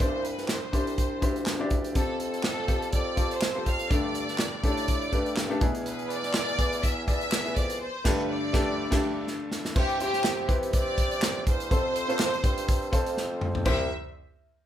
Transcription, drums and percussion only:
0.00 kick, closed hi-hat
0.25 closed hi-hat
0.38 snare, closed hi-hat
0.48 snare, clap
0.73 kick, closed hi-hat
0.87 closed hi-hat
0.98 kick, closed hi-hat
1.22 kick, closed hi-hat
1.36 closed hi-hat
1.46 snare, clap
1.70 kick, closed hi-hat
1.84 closed hi-hat
1.95 kick, closed hi-hat
2.20 closed hi-hat
2.34 closed hi-hat
2.43 snare, clap
2.68 kick, closed hi-hat
2.82 closed hi-hat
2.93 kick, closed hi-hat
3.17 kick, closed hi-hat
3.31 closed hi-hat
3.42 snare, clap
3.66 kick, closed hi-hat
3.79 closed hi-hat
3.91 kick, closed hi-hat
4.15 closed hi-hat
4.29 snare, closed hi-hat
4.38 snare, clap
4.64 kick, closed hi-hat
4.77 closed hi-hat
4.88 kick, closed hi-hat
5.02 closed hi-hat
5.13 kick, closed hi-hat
5.26 closed hi-hat
5.36 snare, clap
5.51 closed hi-hat
5.61 kick, closed hi-hat
5.75 closed hi-hat
5.86 closed hi-hat
5.99 closed hi-hat
6.10 closed hi-hat
6.24 snare, closed hi-hat
6.33 snare, clap
6.49 closed hi-hat
6.59 kick, closed hi-hat
6.73 closed hi-hat
6.83 kick, closed hi-hat
7.08 kick, closed hi-hat
7.21 closed hi-hat
7.32 snare, clap
7.46 closed hi-hat
7.56 kick, closed hi-hat
7.70 closed hi-hat
8.05 kick, snare, crash
8.54 kick, snare
8.92 kick, snare, crash
9.27 snare
9.52 snare
9.65 snare
9.76 kick, crash
9.89 closed hi-hat
10.00 closed hi-hat
10.13 snare, closed hi-hat
10.24 snare, clap
10.49 kick, closed hi-hat
10.63 closed hi-hat
10.73 kick, closed hi-hat
10.87 closed hi-hat
10.98 kick, closed hi-hat
11.11 closed hi-hat
11.22 snare, clap
11.47 kick, closed hi-hat
11.60 closed hi-hat
11.71 kick, closed hi-hat
11.96 closed hi-hat
12.10 closed hi-hat
12.19 snare, clap
12.34 closed hi-hat
12.44 kick, closed hi-hat
12.58 closed hi-hat
12.68 kick, closed hi-hat
12.82 closed hi-hat
12.93 kick, closed hi-hat
13.06 closed hi-hat
13.17 snare
13.41 mid tom
13.55 floor tom
13.65 kick, floor tom, crash

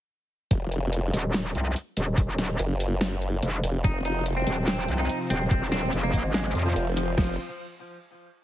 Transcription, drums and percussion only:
0.51 kick, closed hi-hat
0.72 closed hi-hat
0.93 closed hi-hat
1.14 open hi-hat
1.34 snare, closed hi-hat
1.55 closed hi-hat
1.76 closed hi-hat
1.97 open hi-hat
2.18 kick, closed hi-hat
2.38 snare, closed hi-hat
2.59 closed hi-hat
2.80 open hi-hat
3.01 snare, closed hi-hat
3.22 closed hi-hat
3.43 closed hi-hat
3.63 open hi-hat
3.84 kick, closed hi-hat
4.05 closed hi-hat
4.26 closed hi-hat
4.47 open hi-hat
4.68 snare, closed hi-hat
4.88 closed hi-hat
5.09 closed hi-hat
5.30 open hi-hat
5.51 kick, closed hi-hat
5.72 snare, closed hi-hat
5.93 closed hi-hat
6.13 kick, open hi-hat
6.34 snare, closed hi-hat
6.55 closed hi-hat
6.76 closed hi-hat
6.97 open hi-hat
7.18 kick, snare, crash

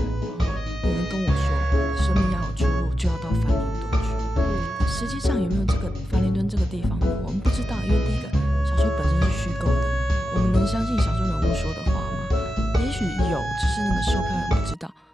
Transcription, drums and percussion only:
0.22 closed hi-hat
0.40 kick, cross-stick, closed hi-hat
0.66 closed hi-hat
0.83 kick, open hi-hat
1.10 closed hi-hat
1.28 kick, crash
1.72 kick, closed hi-hat
1.98 closed hi-hat
2.16 kick, cross-stick, closed hi-hat
2.42 closed hi-hat
2.60 kick, closed hi-hat
3.04 kick, closed hi-hat
3.48 kick, closed hi-hat
3.74 closed hi-hat
3.93 kick, cross-stick, closed hi-hat
4.19 closed hi-hat
4.36 kick, open hi-hat
4.63 closed hi-hat
4.80 kick, closed hi-hat
5.24 kick, closed hi-hat
5.50 closed hi-hat
5.69 kick, cross-stick, closed hi-hat
5.95 closed hi-hat
6.13 kick, closed hi-hat
6.57 kick, closed hi-hat
7.01 kick, closed hi-hat
7.27 closed hi-hat
7.46 kick, cross-stick, closed hi-hat
7.72 closed hi-hat
7.89 kick, open hi-hat
8.16 closed hi-hat
8.33 kick, closed hi-hat
8.77 kick, closed hi-hat
9.03 closed hi-hat
9.22 kick, cross-stick, closed hi-hat
9.48 closed hi-hat
9.66 kick, closed hi-hat
10.10 kick, closed hi-hat
10.36 cross-stick
10.54 kick, closed hi-hat
10.80 closed hi-hat
10.98 kick, cross-stick, closed hi-hat
11.25 closed hi-hat
11.42 kick, open hi-hat
11.69 closed hi-hat
11.86 kick, closed hi-hat
12.30 kick, closed hi-hat
12.56 closed hi-hat
12.75 kick, cross-stick, closed hi-hat
13.01 closed hi-hat
13.19 kick, closed hi-hat
13.63 kick, closed hi-hat
14.07 kick, closed hi-hat
14.33 closed hi-hat
14.51 kick, cross-stick, closed hi-hat

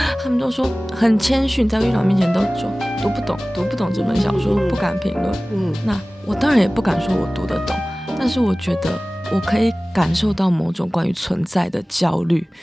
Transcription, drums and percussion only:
0.05 brush sweep, kick, snare
0.63 kick, snare, hi-hat pedal
1.22 brush sweep, kick, snare
1.80 kick, snare, hi-hat pedal
2.20 snare
2.39 brush sweep, kick, snare
2.79 snare
2.97 kick, snare, hi-hat pedal
3.38 snare
3.56 brush sweep, kick, snare
4.15 kick, snare, hi-hat pedal
4.74 brush sweep, kick, snare
5.32 kick, snare, hi-hat pedal
5.73 snare
5.91 brush sweep, kick, snare
6.31 kick
6.49 kick, snare, hi-hat pedal
6.90 snare
7.08 brush sweep, kick, snare
7.66 kick, snare, hi-hat pedal
8.07 snare
8.25 brush sweep, kick, snare
8.84 kick, snare, hi-hat pedal
9.24 snare
9.42 brush sweep, kick, snare
10.01 kick, snare, hi-hat pedal

